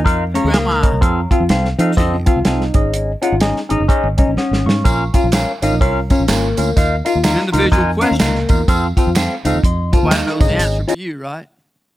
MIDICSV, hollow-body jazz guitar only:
0, 0, Header, 1, 2, 480
1, 0, Start_track
1, 0, Tempo, 478851
1, 1020, Time_signature, 4, 2, 24, 8
1, 10971, End_track
2, 0, Start_track
2, 0, Title_t, "Hollow-body jazz guitar"
2, 0, Program_c, 0, 26
2, 345, Note_on_c, 0, 61, 71
2, 491, Note_off_c, 0, 61, 0
2, 541, Note_on_c, 0, 58, 65
2, 992, Note_off_c, 0, 58, 0
2, 1312, Note_on_c, 0, 65, 76
2, 1456, Note_off_c, 0, 65, 0
2, 1790, Note_on_c, 0, 63, 87
2, 1935, Note_off_c, 0, 63, 0
2, 2270, Note_on_c, 0, 65, 73
2, 2415, Note_off_c, 0, 65, 0
2, 2462, Note_on_c, 0, 63, 63
2, 2914, Note_off_c, 0, 63, 0
2, 3232, Note_on_c, 0, 65, 72
2, 3377, Note_off_c, 0, 65, 0
2, 3715, Note_on_c, 0, 63, 82
2, 3860, Note_off_c, 0, 63, 0
2, 4200, Note_on_c, 0, 61, 70
2, 4342, Note_off_c, 0, 61, 0
2, 4388, Note_on_c, 0, 61, 64
2, 4838, Note_off_c, 0, 61, 0
2, 5159, Note_on_c, 0, 65, 73
2, 5302, Note_off_c, 0, 65, 0
2, 5642, Note_on_c, 0, 63, 78
2, 5784, Note_off_c, 0, 63, 0
2, 6125, Note_on_c, 0, 61, 71
2, 6265, Note_off_c, 0, 61, 0
2, 6312, Note_on_c, 0, 58, 63
2, 6760, Note_off_c, 0, 58, 0
2, 7081, Note_on_c, 0, 65, 73
2, 7223, Note_off_c, 0, 65, 0
2, 7562, Note_on_c, 0, 63, 83
2, 7703, Note_off_c, 0, 63, 0
2, 8033, Note_on_c, 0, 61, 73
2, 8178, Note_off_c, 0, 61, 0
2, 8222, Note_on_c, 0, 58, 62
2, 8674, Note_off_c, 0, 58, 0
2, 8989, Note_on_c, 0, 65, 74
2, 9135, Note_off_c, 0, 65, 0
2, 9471, Note_on_c, 0, 63, 84
2, 9616, Note_off_c, 0, 63, 0
2, 9951, Note_on_c, 0, 65, 72
2, 10095, Note_off_c, 0, 65, 0
2, 10139, Note_on_c, 0, 63, 60
2, 10590, Note_off_c, 0, 63, 0
2, 10902, Note_on_c, 0, 65, 77
2, 10971, Note_off_c, 0, 65, 0
2, 10971, End_track
0, 0, End_of_file